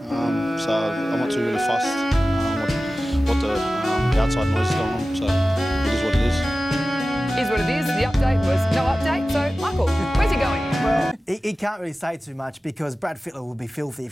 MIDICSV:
0, 0, Header, 1, 6, 480
1, 0, Start_track
1, 0, Key_signature, 3, "minor"
1, 0, Tempo, 573614
1, 83, Time_signature, 7, 3, 24, 8
1, 9302, End_track
2, 0, Start_track
2, 0, Title_t, "Tine electric piano"
2, 0, Program_c, 0, 4
2, 92, Note_on_c, 0, 61, 76
2, 408, Note_off_c, 0, 61, 0
2, 568, Note_on_c, 0, 64, 69
2, 726, Note_off_c, 0, 64, 0
2, 812, Note_on_c, 0, 61, 64
2, 1128, Note_off_c, 0, 61, 0
2, 1294, Note_on_c, 0, 66, 55
2, 1450, Note_off_c, 0, 66, 0
2, 1535, Note_on_c, 0, 64, 58
2, 1691, Note_off_c, 0, 64, 0
2, 1775, Note_on_c, 0, 61, 67
2, 2091, Note_off_c, 0, 61, 0
2, 2255, Note_on_c, 0, 64, 69
2, 2412, Note_off_c, 0, 64, 0
2, 2494, Note_on_c, 0, 61, 74
2, 2810, Note_off_c, 0, 61, 0
2, 2967, Note_on_c, 0, 66, 64
2, 3127, Note_off_c, 0, 66, 0
2, 3213, Note_on_c, 0, 64, 64
2, 3371, Note_off_c, 0, 64, 0
2, 3453, Note_on_c, 0, 61, 77
2, 3770, Note_off_c, 0, 61, 0
2, 3933, Note_on_c, 0, 64, 66
2, 4091, Note_off_c, 0, 64, 0
2, 4174, Note_on_c, 0, 61, 72
2, 4491, Note_off_c, 0, 61, 0
2, 4658, Note_on_c, 0, 66, 60
2, 4815, Note_off_c, 0, 66, 0
2, 4893, Note_on_c, 0, 64, 72
2, 5051, Note_off_c, 0, 64, 0
2, 5134, Note_on_c, 0, 59, 79
2, 5451, Note_off_c, 0, 59, 0
2, 5612, Note_on_c, 0, 62, 68
2, 5771, Note_off_c, 0, 62, 0
2, 5856, Note_on_c, 0, 59, 74
2, 6172, Note_off_c, 0, 59, 0
2, 6338, Note_on_c, 0, 64, 68
2, 6495, Note_off_c, 0, 64, 0
2, 6571, Note_on_c, 0, 62, 62
2, 6730, Note_off_c, 0, 62, 0
2, 6815, Note_on_c, 0, 61, 67
2, 7131, Note_off_c, 0, 61, 0
2, 7298, Note_on_c, 0, 64, 66
2, 7454, Note_off_c, 0, 64, 0
2, 7538, Note_on_c, 0, 61, 71
2, 7853, Note_off_c, 0, 61, 0
2, 8018, Note_on_c, 0, 66, 59
2, 8174, Note_off_c, 0, 66, 0
2, 8258, Note_on_c, 0, 64, 66
2, 8414, Note_off_c, 0, 64, 0
2, 8503, Note_on_c, 0, 64, 78
2, 8816, Note_off_c, 0, 64, 0
2, 8976, Note_on_c, 0, 61, 65
2, 9132, Note_off_c, 0, 61, 0
2, 9215, Note_on_c, 0, 64, 74
2, 9302, Note_off_c, 0, 64, 0
2, 9302, End_track
3, 0, Start_track
3, 0, Title_t, "Tenor saxophone"
3, 0, Program_c, 1, 66
3, 89, Note_on_c, 1, 52, 73
3, 1054, Note_on_c, 1, 56, 79
3, 1066, Note_off_c, 1, 52, 0
3, 1295, Note_on_c, 1, 59, 85
3, 1307, Note_off_c, 1, 56, 0
3, 1539, Note_on_c, 1, 61, 81
3, 1551, Note_off_c, 1, 59, 0
3, 1783, Note_on_c, 1, 64, 90
3, 1795, Note_off_c, 1, 61, 0
3, 2146, Note_on_c, 1, 62, 79
3, 2159, Note_off_c, 1, 64, 0
3, 2498, Note_off_c, 1, 62, 0
3, 2727, Note_on_c, 1, 61, 67
3, 2897, Note_off_c, 1, 61, 0
3, 2912, Note_on_c, 1, 66, 49
3, 2967, Note_on_c, 1, 64, 75
3, 2980, Note_off_c, 1, 66, 0
3, 3207, Note_on_c, 1, 66, 79
3, 3220, Note_off_c, 1, 64, 0
3, 3449, Note_on_c, 1, 69, 92
3, 3462, Note_off_c, 1, 66, 0
3, 3808, Note_off_c, 1, 69, 0
3, 3813, Note_on_c, 1, 66, 67
3, 4147, Note_off_c, 1, 66, 0
3, 4419, Note_on_c, 1, 57, 76
3, 4666, Note_on_c, 1, 61, 88
3, 4678, Note_off_c, 1, 57, 0
3, 4905, Note_on_c, 1, 62, 87
3, 4917, Note_off_c, 1, 61, 0
3, 5384, Note_on_c, 1, 61, 94
3, 5396, Note_off_c, 1, 62, 0
3, 6107, Note_on_c, 1, 59, 81
3, 6119, Note_off_c, 1, 61, 0
3, 6579, Note_off_c, 1, 59, 0
3, 6594, Note_on_c, 1, 59, 74
3, 6697, Note_off_c, 1, 59, 0
3, 6830, Note_on_c, 1, 57, 72
3, 7985, Note_off_c, 1, 57, 0
3, 8262, Note_on_c, 1, 61, 82
3, 8974, Note_on_c, 1, 59, 72
3, 8986, Note_off_c, 1, 61, 0
3, 9302, Note_off_c, 1, 59, 0
3, 9302, End_track
4, 0, Start_track
4, 0, Title_t, "Tonewheel organ"
4, 0, Program_c, 2, 16
4, 8476, Note_on_c, 2, 50, 53
4, 8487, Note_on_c, 2, 54, 52
4, 8497, Note_on_c, 2, 56, 52
4, 8507, Note_on_c, 2, 73, 56
4, 9302, Note_off_c, 2, 50, 0
4, 9302, Note_off_c, 2, 54, 0
4, 9302, Note_off_c, 2, 56, 0
4, 9302, Note_off_c, 2, 73, 0
4, 9302, End_track
5, 0, Start_track
5, 0, Title_t, "Upright bass"
5, 0, Program_c, 3, 32
5, 1772, Note_on_c, 3, 42, 79
5, 1974, Note_off_c, 3, 42, 0
5, 2251, Note_on_c, 3, 54, 70
5, 2453, Note_off_c, 3, 54, 0
5, 2606, Note_on_c, 3, 37, 70
5, 2810, Note_off_c, 3, 37, 0
5, 2967, Note_on_c, 3, 54, 67
5, 3273, Note_off_c, 3, 54, 0
5, 3331, Note_on_c, 3, 47, 76
5, 3635, Note_off_c, 3, 47, 0
5, 3693, Note_on_c, 3, 42, 81
5, 3895, Note_off_c, 3, 42, 0
5, 4052, Note_on_c, 3, 40, 69
5, 4255, Note_off_c, 3, 40, 0
5, 4414, Note_on_c, 3, 42, 75
5, 4616, Note_off_c, 3, 42, 0
5, 4774, Note_on_c, 3, 37, 79
5, 4976, Note_off_c, 3, 37, 0
5, 5136, Note_on_c, 3, 40, 94
5, 5337, Note_off_c, 3, 40, 0
5, 5612, Note_on_c, 3, 52, 74
5, 5815, Note_off_c, 3, 52, 0
5, 5974, Note_on_c, 3, 35, 73
5, 6176, Note_off_c, 3, 35, 0
5, 6333, Note_on_c, 3, 52, 70
5, 6637, Note_off_c, 3, 52, 0
5, 6693, Note_on_c, 3, 44, 71
5, 6794, Note_off_c, 3, 44, 0
5, 6816, Note_on_c, 3, 42, 98
5, 7017, Note_off_c, 3, 42, 0
5, 7055, Note_on_c, 3, 42, 67
5, 7256, Note_off_c, 3, 42, 0
5, 7416, Note_on_c, 3, 40, 58
5, 7616, Note_off_c, 3, 40, 0
5, 7773, Note_on_c, 3, 42, 71
5, 7974, Note_off_c, 3, 42, 0
5, 8134, Note_on_c, 3, 39, 82
5, 8335, Note_off_c, 3, 39, 0
5, 8490, Note_on_c, 3, 40, 96
5, 8591, Note_off_c, 3, 40, 0
5, 8614, Note_on_c, 3, 40, 73
5, 8814, Note_off_c, 3, 40, 0
5, 9091, Note_on_c, 3, 52, 63
5, 9302, Note_off_c, 3, 52, 0
5, 9302, End_track
6, 0, Start_track
6, 0, Title_t, "Drums"
6, 1770, Note_on_c, 9, 36, 84
6, 1772, Note_on_c, 9, 42, 76
6, 1854, Note_off_c, 9, 36, 0
6, 1856, Note_off_c, 9, 42, 0
6, 2007, Note_on_c, 9, 42, 54
6, 2090, Note_off_c, 9, 42, 0
6, 2247, Note_on_c, 9, 38, 92
6, 2247, Note_on_c, 9, 42, 68
6, 2330, Note_off_c, 9, 38, 0
6, 2330, Note_off_c, 9, 42, 0
6, 2488, Note_on_c, 9, 42, 56
6, 2572, Note_off_c, 9, 42, 0
6, 2729, Note_on_c, 9, 42, 75
6, 2812, Note_off_c, 9, 42, 0
6, 2972, Note_on_c, 9, 42, 51
6, 3056, Note_off_c, 9, 42, 0
6, 3213, Note_on_c, 9, 42, 53
6, 3296, Note_off_c, 9, 42, 0
6, 3451, Note_on_c, 9, 36, 88
6, 3451, Note_on_c, 9, 42, 60
6, 3534, Note_off_c, 9, 36, 0
6, 3534, Note_off_c, 9, 42, 0
6, 3695, Note_on_c, 9, 42, 47
6, 3779, Note_off_c, 9, 42, 0
6, 3933, Note_on_c, 9, 38, 84
6, 3933, Note_on_c, 9, 42, 63
6, 4017, Note_off_c, 9, 38, 0
6, 4017, Note_off_c, 9, 42, 0
6, 4175, Note_on_c, 9, 42, 55
6, 4259, Note_off_c, 9, 42, 0
6, 4415, Note_on_c, 9, 42, 72
6, 4498, Note_off_c, 9, 42, 0
6, 4652, Note_on_c, 9, 42, 48
6, 4736, Note_off_c, 9, 42, 0
6, 4895, Note_on_c, 9, 42, 55
6, 4978, Note_off_c, 9, 42, 0
6, 5133, Note_on_c, 9, 36, 97
6, 5135, Note_on_c, 9, 42, 73
6, 5217, Note_off_c, 9, 36, 0
6, 5219, Note_off_c, 9, 42, 0
6, 5376, Note_on_c, 9, 42, 57
6, 5459, Note_off_c, 9, 42, 0
6, 5616, Note_on_c, 9, 38, 88
6, 5616, Note_on_c, 9, 42, 69
6, 5699, Note_off_c, 9, 38, 0
6, 5699, Note_off_c, 9, 42, 0
6, 5854, Note_on_c, 9, 42, 58
6, 5938, Note_off_c, 9, 42, 0
6, 6094, Note_on_c, 9, 42, 76
6, 6177, Note_off_c, 9, 42, 0
6, 6336, Note_on_c, 9, 42, 56
6, 6419, Note_off_c, 9, 42, 0
6, 6573, Note_on_c, 9, 42, 59
6, 6657, Note_off_c, 9, 42, 0
6, 6813, Note_on_c, 9, 42, 63
6, 6814, Note_on_c, 9, 36, 88
6, 6896, Note_off_c, 9, 42, 0
6, 6897, Note_off_c, 9, 36, 0
6, 7053, Note_on_c, 9, 38, 28
6, 7053, Note_on_c, 9, 42, 53
6, 7137, Note_off_c, 9, 38, 0
6, 7137, Note_off_c, 9, 42, 0
6, 7293, Note_on_c, 9, 38, 96
6, 7293, Note_on_c, 9, 42, 67
6, 7376, Note_off_c, 9, 38, 0
6, 7376, Note_off_c, 9, 42, 0
6, 7534, Note_on_c, 9, 42, 50
6, 7618, Note_off_c, 9, 42, 0
6, 7774, Note_on_c, 9, 42, 73
6, 7857, Note_off_c, 9, 42, 0
6, 8018, Note_on_c, 9, 42, 48
6, 8101, Note_off_c, 9, 42, 0
6, 8257, Note_on_c, 9, 42, 58
6, 8341, Note_off_c, 9, 42, 0
6, 8492, Note_on_c, 9, 36, 95
6, 8494, Note_on_c, 9, 49, 86
6, 8576, Note_off_c, 9, 36, 0
6, 8578, Note_off_c, 9, 49, 0
6, 8734, Note_on_c, 9, 38, 30
6, 8734, Note_on_c, 9, 42, 54
6, 8817, Note_off_c, 9, 38, 0
6, 8817, Note_off_c, 9, 42, 0
6, 8972, Note_on_c, 9, 38, 97
6, 8972, Note_on_c, 9, 42, 65
6, 9056, Note_off_c, 9, 38, 0
6, 9056, Note_off_c, 9, 42, 0
6, 9213, Note_on_c, 9, 42, 58
6, 9297, Note_off_c, 9, 42, 0
6, 9302, End_track
0, 0, End_of_file